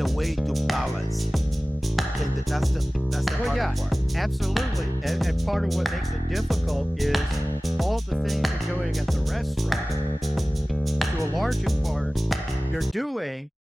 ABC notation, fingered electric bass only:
X:1
M:4/4
L:1/16
Q:1/4=93
K:C
V:1 name="Fingered electric bass" clef=bass
D,,2 D,,3 A,,,3 D,,3 A,,,2 C,,2 C,,- | C,,2 C,,3 G,,,3 C,,3 G,,,2 C,,2 E,,- | E,,2 E,,3 E,,,3 E,,3 E,,,2 D,,2 E,, | z2 D,,3 A,,,3 D,,3 A,,,2 D,,2 D,,- |
D,,2 D,,3 A,,,3 D,,3 A,,,2 C,,2 C,, |]